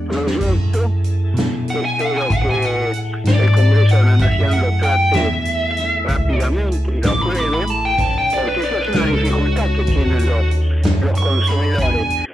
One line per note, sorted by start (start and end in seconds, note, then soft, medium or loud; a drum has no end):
0.00 0.38 E2 medium
0.00 0.37 G#3 soft
0.00 0.37 D4 medium
0.00 0.37 F#4 soft
0.11 snare soft
0.27 snare medium
0.41 1.33 F#2 medium
0.41 4.15 E4 soft
0.41 4.16 G#4 soft
0.41 4.16 A4 soft
0.41 kick medium
0.41 closed hi-hat medium
0.41 splash medium
0.73 closed hi-hat medium
1.04 closed hi-hat soft
1.34 2.26 B2 medium
1.34 closed hi-hat medium
1.39 snare medium
1.68 1.84 F#5 medium
1.68 closed hi-hat medium
1.85 1.99 G#5 medium
1.99 2.15 F#5 medium
1.99 closed hi-hat medium
2.17 2.31 G#5 medium
2.30 3.22 A2 medium
2.30 2.47 F#5 medium
2.30 kick loud
2.30 closed hi-hat medium
2.50 2.64 G#5 medium
2.62 2.94 F#5 medium
2.62 closed hi-hat soft
2.93 closed hi-hat medium
3.24 4.16 G#2 medium
3.24 3.87 D5 medium
3.24 snare medium
3.24 closed hi-hat medium
3.56 closed hi-hat medium
3.89 4.20 F#5 medium
3.89 closed hi-hat soft
4.19 5.11 F#2 medium
4.19 7.95 A3 medium
4.19 7.95 E4 medium
4.19 7.95 G#4 medium
4.19 4.51 E5 medium
4.19 kick medium
4.19 closed hi-hat medium
4.51 4.83 F#5 medium
4.51 closed hi-hat soft
4.83 5.14 G5 medium
4.83 closed hi-hat soft
5.14 6.06 E2 medium
5.14 6.37 E5 medium
5.14 snare medium
5.14 closed hi-hat medium
5.45 closed hi-hat medium
5.77 snare soft
5.77 closed hi-hat medium
6.09 7.01 C#2 medium
6.09 kick medium
6.09 closed hi-hat medium
6.40 closed hi-hat medium
6.72 closed hi-hat medium
7.03 7.95 A1 medium
7.03 snare loud
7.03 closed hi-hat medium
7.07 7.21 D6 medium
7.22 7.36 B5 medium
7.34 closed hi-hat medium
7.40 7.53 D6 medium
7.54 7.70 B5 medium
7.67 7.84 A5 medium
7.67 closed hi-hat soft
7.85 7.99 G5 medium
7.98 8.90 B1 medium
7.98 11.75 C#4 medium
7.98 11.74 D#4 medium
7.98 11.74 A4 medium
7.98 8.15 A5 medium
7.98 kick medium
7.98 closed hi-hat medium
8.18 8.31 G5 medium
8.30 8.47 D5 medium
8.30 closed hi-hat medium
8.48 8.62 B4 medium
8.62 8.81 D5 medium
8.62 closed hi-hat soft
8.81 8.97 B4 medium
8.93 9.86 C#2 medium
8.93 snare medium
8.93 closed hi-hat medium
8.97 9.10 A#4 medium
9.14 9.30 A4 medium
9.25 closed hi-hat medium
9.30 10.50 F#4 medium
9.56 closed hi-hat medium
9.87 10.80 D#2 medium
9.87 kick loud
9.87 closed hi-hat medium
10.19 closed hi-hat medium
10.51 closed hi-hat medium
10.83 11.75 F#2 medium
10.83 snare loud
10.83 closed hi-hat medium
11.15 11.47 C#6 medium
11.15 closed hi-hat medium
11.47 11.79 B5 medium
11.47 snare soft
11.47 closed hi-hat soft
11.78 12.26 E2 medium
11.78 12.26 D4 medium
11.78 12.26 F#4 medium
11.78 12.26 G#4 medium
11.78 12.26 G#5 medium
11.78 kick medium
11.78 closed hi-hat medium
12.10 closed hi-hat medium